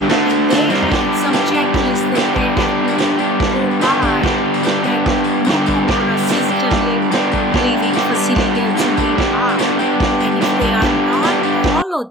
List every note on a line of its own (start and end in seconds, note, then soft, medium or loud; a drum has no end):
0.09 0.70 D3 loud
0.09 0.70 A3 medium
0.09 0.71 D4 loud
0.09 snare loud
0.09 ride loud
0.09 tambourine medium
0.30 ride medium
0.30 tambourine medium
0.50 snare loud
0.50 ride loud
0.50 tambourine loud
0.70 0.90 C3 medium
0.70 0.90 G3 loud
0.70 0.91 C4 medium
0.70 snare medium
0.70 tambourine medium
0.82 floor tom loud
0.89 2.14 G2 loud
0.89 1.53 D3 medium
0.89 1.31 G3 medium
0.89 1.32 B3 medium
0.89 1.33 D4 medium
0.89 1.34 G4 medium
0.89 kick loud
0.89 snare loud
0.89 tambourine soft
0.89 crash soft
1.22 tambourine medium
1.31 1.54 G3 medium
1.31 1.54 B3 medium
1.31 1.53 D4 medium
1.31 1.51 G4 medium
1.31 snare loud
1.31 tambourine loud
1.31 crash soft
1.51 2.15 G3 medium
1.51 2.16 B3 medium
1.51 2.16 D4 medium
1.51 2.17 G4 medium
1.51 tambourine medium
1.74 kick loud
1.74 snare loud
1.74 crash medium
1.85 tambourine soft
1.95 tambourine medium
2.05 tambourine soft
2.14 2.55 G2 medium
2.14 2.56 D3 loud
2.14 2.38 G3 loud
2.14 2.37 B3 loud
2.14 2.36 D4 medium
2.14 2.34 G4 loud
2.14 snare loud
2.14 tambourine loud
2.14 crash medium
2.26 tambourine soft
2.35 2.57 G3 medium
2.35 2.58 B3 medium
2.35 2.59 D4 medium
2.35 2.59 G4 medium
2.35 kick medium
2.56 3.80 G2 loud
2.56 3.19 D3 loud
2.56 2.96 G3 medium
2.56 2.98 B3 loud
2.56 2.99 D4 loud
2.56 3.00 G4 loud
2.56 kick loud
2.56 snare loud
2.56 tambourine soft
2.56 crash medium
2.88 tambourine medium
2.97 3.20 G3 medium
2.97 3.19 B3 medium
2.97 3.18 D4 medium
2.97 3.17 G4 medium
2.97 snare loud
2.97 tambourine loud
2.97 crash soft
3.17 3.81 G3 medium
3.17 3.82 B3 medium
3.17 3.82 D4 medium
3.17 3.83 G4 medium
3.17 tambourine medium
3.40 kick loud
3.40 snare loud
3.40 crash medium
3.49 tambourine soft
3.71 tambourine soft
3.80 4.21 G2 medium
3.80 4.20 D3 medium
3.80 4.04 G3 medium
3.80 4.04 B3 loud
3.80 4.02 D4 loud
3.80 4.01 G4 loud
3.80 snare loud
3.80 tambourine loud
3.80 crash soft
3.92 tambourine soft
4.01 4.22 G3 medium
4.01 4.23 B3 medium
4.01 4.23 D4 medium
4.01 4.24 G4 medium
4.01 kick medium
4.01 tambourine medium
4.21 5.46 G2 loud
4.21 4.84 D3 medium
4.21 4.62 G3 loud
4.21 4.64 B3 medium
4.21 4.65 D4 loud
4.21 4.65 G4 loud
4.21 kick loud
4.21 tambourine soft
4.21 crash medium
4.26 snare loud
4.54 tambourine medium
4.63 4.86 G3 medium
4.63 4.85 B3 medium
4.63 4.84 D4 medium
4.63 4.83 G4 medium
4.63 snare loud
4.63 tambourine medium
4.63 crash soft
4.83 5.48 G3 medium
4.83 5.48 B3 medium
4.83 5.49 D4 medium
4.83 5.49 G4 medium
4.83 tambourine medium
5.06 kick loud
5.06 snare loud
5.06 crash medium
5.14 tambourine soft
5.24 tambourine medium
5.35 tambourine soft
5.45 5.88 G2 loud
5.45 5.88 D3 loud
5.45 5.70 G3 loud
5.45 tambourine loud
5.45 crash medium
5.49 5.69 B3 loud
5.49 5.68 D4 loud
5.49 5.67 G4 loud
5.49 snare loud
5.66 5.90 B3 medium
5.66 5.90 D4 medium
5.66 5.91 G4 medium
5.66 kick medium
5.66 tambourine medium
5.71 5.89 G3 medium
5.88 7.11 G2 loud
5.88 6.51 D3 medium
5.88 6.29 G3 medium
5.88 6.30 B3 loud
5.88 6.31 D4 loud
5.88 6.32 G4 loud
5.88 kick loud
5.88 snare loud
5.88 crash medium
6.18 tambourine medium
6.28 6.52 G3 medium
6.28 6.51 B3 medium
6.28 6.50 D4 medium
6.28 snare medium
6.28 tambourine loud
6.28 crash medium
6.32 6.49 G4 medium
6.38 tambourine soft
6.48 7.13 B3 medium
6.48 7.14 D4 medium
6.48 7.14 G4 medium
6.48 tambourine medium
6.53 7.12 G3 medium
6.59 tambourine soft
6.70 kick loud
6.70 snare loud
6.70 tambourine soft
6.70 crash medium
6.80 tambourine soft
7.02 tambourine soft
7.11 7.52 G2 loud
7.11 7.52 D3 medium
7.11 7.34 G3 medium
7.11 7.34 B3 loud
7.11 7.33 D4 loud
7.11 7.31 G4 loud
7.11 snare loud
7.11 tambourine loud
7.11 crash medium
7.23 tambourine soft
7.31 7.54 G3 medium
7.31 7.54 B3 medium
7.31 7.55 D4 medium
7.31 7.56 G4 medium
7.31 kick medium
7.31 tambourine medium
7.53 8.74 G2 medium
7.53 8.16 D3 medium
7.53 7.93 G3 loud
7.53 7.95 B3 medium
7.53 7.95 D4 loud
7.53 7.96 G4 loud
7.53 kick loud
7.53 snare loud
7.53 tambourine soft
7.53 crash soft
7.82 tambourine medium
7.93 8.17 G3 medium
7.93 8.16 B3 medium
7.93 8.15 D4 medium
7.93 8.13 G4 medium
7.93 snare loud
7.93 tambourine medium
7.93 crash medium
8.14 8.76 G3 medium
8.14 8.76 B3 medium
8.14 8.77 D4 medium
8.14 8.77 G4 medium
8.36 kick loud
8.36 snare loud
8.36 crash medium
8.45 tambourine soft
8.55 tambourine medium
8.66 tambourine soft
8.75 9.15 G2 medium
8.75 9.15 D3 medium
8.75 8.99 G3 medium
8.75 8.98 B3 medium
8.75 8.97 D4 loud
8.75 8.96 G4 loud
8.75 tambourine loud
8.75 crash medium
8.80 snare loud
8.87 tambourine soft
8.96 9.17 G3 medium
8.96 9.17 B3 medium
8.96 9.18 D4 medium
8.96 9.19 G4 medium
8.96 kick medium
8.96 tambourine medium
9.16 10.40 G2 medium
9.16 9.79 D3 medium
9.16 9.57 G3 loud
9.16 9.58 B3 medium
9.16 9.59 D4 loud
9.16 9.60 G4 loud
9.16 kick loud
9.16 tambourine soft
9.16 crash medium
9.20 snare loud
9.49 tambourine medium
9.57 9.81 G3 medium
9.57 9.80 B3 medium
9.57 9.79 D4 medium
9.57 9.78 G4 medium
9.57 snare medium
9.57 tambourine loud
9.57 crash medium
9.78 10.41 G3 medium
9.78 10.42 B3 medium
9.78 10.42 D4 medium
9.78 10.43 G4 medium
9.78 tambourine medium
10.00 kick loud
10.00 snare loud
10.00 crash medium
10.10 tambourine soft
10.20 tambourine medium
10.31 tambourine soft
10.40 10.80 G2 medium
10.40 10.81 D3 loud
10.40 10.63 G3 loud
10.40 10.62 B3 loud
10.40 10.61 D4 loud
10.40 10.60 G4 loud
10.40 snare loud
10.40 tambourine loud
10.40 crash medium
10.60 10.82 G3 medium
10.60 10.82 B3 medium
10.60 10.83 D4 medium
10.60 10.84 G4 medium
10.60 kick medium
10.60 tambourine medium
10.81 11.82 G2 medium
10.81 11.43 D3 loud
10.81 11.21 G3 loud
10.81 11.22 B3 medium
10.81 11.23 D4 loud
10.81 11.24 G4 loud
10.81 kick loud
10.81 snare loud
10.81 tambourine soft
10.81 crash medium
11.13 tambourine medium
11.22 11.45 G3 medium
11.22 11.44 B3 medium
11.22 11.43 D4 medium
11.22 11.41 G4 medium
11.22 snare loud
11.22 tambourine loud
11.22 crash soft
11.42 11.82 G3 medium
11.42 11.82 B3 medium
11.42 11.82 D4 medium
11.42 11.82 G4 medium
11.42 tambourine medium
11.64 kick loud
11.64 snare loud
11.64 crash medium
11.74 tambourine soft